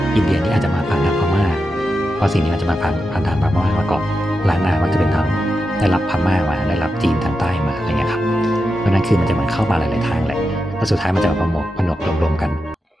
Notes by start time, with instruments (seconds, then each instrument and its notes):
Already playing: double bass section C#2, cello section C#3, french horn section A#3 F4, viola section A#3, clarinet D#4
0.00 violin section D#5
0.18 violin section C#5 A#5
0.38 double bass section C#2, cello section C#3, french horn section A#3 F4, viola section A#3, clarinet C#4, violin section C#5
0.62 violin section C#5 A#5
0.81 double bass section D2, cello section D3, viola section F3, french horn section B3 G#4, clarinet F4, violin section B4 F5 G#5
1.05 violin section B4 G#5
1.25 double bass section D#2, cello section D#3, french horn section A#3 G4, violin section A#4 G5
1.48 french horn section F4, clarinet G4, violin section A#4 G5
1.70 double bass section G#1, cello section G#2, timpani G#2, viola section C4, french horn section C4 D#4, clarinet G4, violin section C5 D#5 G5
1.81 timpani G#2
1.90 timpani G#2
1.95 timpani G#2, violin section C5 D#5
2.05 timpani G#2
2.13 timpani G#2
2.17 double bass section G#1, cello section G#2, timpani G#2, french horn section C4 D#4, clarinet G#4, violin section F5 G#5
2.28 timpani G#2
2.36 timpani G#2
2.44 timpani G#2
2.51 timpani G#2
2.59 double bass section G#1, timpani G#2, cello section G#2, violin section D#5
2.68 timpani G#2
2.76 timpani G#2
2.84 timpani G#2
2.92 timpani G#2, clarinet A#4
3.00 timpani G#2, clarinet G#4
3.08 double bass section G#1, timpani G#2, cello section G#2, clarinet G4, violin section G#5
3.15 timpani G#2
3.21 timpani G#2, clarinet G#4
3.31 timpani G#2
3.38 timpani G#2
3.46 timpani G#2
3.53 double bass section G#1, cello section G#2, bassoon G#3, french horn section C4 D#4, viola section C4, clarinet D#4, violin section C5 C6, oboe D#5, flute section C6
3.64 viola section D#4, violin section D#5 G#5
3.75 viola section C4, violin section C5 C6
3.85 viola section D#4, violin section D#5 G#5
3.97 double bass section G#1, cello section G#2, viola section C4, violin section C5 C6
4.08 viola section D#4, violin section D#5 G#5
4.18 viola section C4, violin section C5 C6
4.28 viola section D#4, violin section D#5 G#5
4.39 double bass section G1, cello section G2, bassoon A#3, french horn section A#3, viola section G4, violin section A#4 G5, flute section A#5
4.50 viola section D#4, violin section G4 A#5
4.60 viola section G4, violin section A#4 G5
4.70 viola section D#4, violin section G4 A#5
4.81 double bass section G1, cello section G2, viola section G4, violin section A#4 G5
4.92 viola section D#4, violin section G4 A#5
5.03 viola section G4, violin section A#4 G5
5.13 viola section D#4, violin section G4 A#5
5.24 double bass section G#1, cello section G#2, timpani G#2, bassoon C4, viola section C4, french horn section C4, violin section C5 C6, flute section G#5
5.35 viola section D#4, violin section D#5 G#5
5.46 viola section C4, violin section C5 C6
5.56 viola section D#4, violin section D#5 G#5
5.67 double bass section G#1, cello section G#2, viola section C4, violin section C5 C6
5.78 viola section D#4, violin section D#5 G#5
5.87 viola section C4, violin section C5 C6
5.99 viola section D#4, violin section D#5 G#5
6.09 double bass section G#1, cello section G#2, viola section C4, violin section C5 C6
6.19 viola section D#4, violin section D#5 G#5
6.31 viola section C4, violin section C5 C6
6.41 viola section D#4, violin section D#5 G#5
6.51 double bass section G#1, cello section G#2, viola section C4, violin section C5 C6
6.62 viola section D#4, violin section D#5 G#5
6.72 viola section C4, violin section C5 C6
6.83 viola section D#4, violin section D#5 G#5
6.93 double bass section A#1, cello section A#2, viola section A#3, bassoon A#3, french horn section C#4 F4, clarinet F4, violin section A#4 C#5, oboe C#5, flute section A#5
7.04 viola section C#4, violin section C#5 F5
7.14 viola section A#3, violin section A#4 C#5
7.25 viola section C#4, violin section C#5 F5
7.35 double bass section A#1, cello section A#2, viola section A#3, violin section A#4 C#5
7.46 viola section C#4, violin section C#5 F5
7.56 viola section A#3, violin section A#4 C#5
7.67 viola section C#4, violin section C#5 F5
7.77 double bass section A1, cello section A2, bassoon A3, viola section A3, french horn section C4, oboe C5, violin section C5 A5, flute section C6
7.87 viola section C4, violin section A4 F5
7.99 viola section A3, violin section C5 A5
8.09 viola section C4, violin section A4 F5
8.20 double bass section A1, cello section A2, viola section A3, violin section C5 A5
8.30 viola section C4, violin section A4 F5
8.41 viola section A3, violin section C5 A5
8.52 viola section C4, violin section A4 F5
8.62 double bass section A#1, cello section A#2, bassoon A#3, viola section A#3, french horn section C#4, violin section A#4 C#5, oboe C#5, flute section A#5
8.74 viola section C#4, violin section C#5 F5
8.84 viola section A#3, violin section A#4 C#5
8.95 viola section C#4, violin section C#5 F5
9.05 double bass section A#1, cello section A#2, viola section A#3, violin section A#4 C#5
9.15 viola section C#4, violin section C#5 F5
9.26 viola section A#3, violin section A#4 C#5
9.36 viola section C#4, violin section C#5 F5
9.47 double bass section A#1, cello section A#2, viola section A#3, violin section A#4 C#5
9.57 viola section C#4, violin section C#5 F5
9.67 viola section A#3, violin section A#4 C#5
9.79 viola section C#4, violin section C#5 F5
9.88 double bass section A#1, cello section A#2, viola section A#3, violin section A#4 C#5
10.00 viola section C#4, violin section C#5 F5
10.11 viola section A#3, violin section A#4 C#5
10.21 viola section C#4, violin section C#5 F5
10.31 double bass section G1, cello section G2, bassoon A#3, french horn section C#4 D#4, viola section D#4, clarinet D#4, violin section A#4 C#5, oboe C#5, flute section A#5
10.52 bassoon A#3, clarinet D#4, oboe C#5, flute section A#5
10.73 bassoon A#3, clarinet D#4, oboe C#5, flute section A#5
10.92 bassoon A#3, clarinet D#4, oboe C#5, flute section A#5
11.14 double bass section G#1, cello section G#2, bassoon G#3, french horn section C4 D#4, viola section D#4, clarinet D#4, violin section G#4 C5, oboe C5, flute section C6
11.36 bassoon G#3, clarinet D#4, oboe C5, flute section C6
11.56 bassoon G#3, clarinet D#4, oboe C5, flute section C6
11.77 bassoon G#3, clarinet D#4, oboe C5, flute section C6
11.99 cello section D#2, double bass section D#2, timpani D#3, bassoon G3, french horn section C#4 G4, viola section D#4, clarinet D#4, violin section G4 C#5, oboe C#5, flute section A#5
12.20 bassoon G3, clarinet D#4, oboe C#5, flute section A#5
12.41 bassoon G3, clarinet D#4, oboe C#5, flute section A#5
12.63 bassoon G3, clarinet D#4, oboe C#5, flute section A#5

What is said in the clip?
อินเดียนี้อาจจะมาผ่านทางพม่าเพราะสิ่งนี้มันจะมาผ่านผ่านทางพม่ามาก่อนล้านนามักจะเป็นทางได้รับพม่ามา ได้รับจีนทางใต้มาอะไรเงี้ยครับเพราะฉะนั้นคือมันจะเหมือนเข้ามาหลาย ๆ ทางแหละแล้วสุดท้ายมันจะมาผนวกผนวกรวม ๆ กัน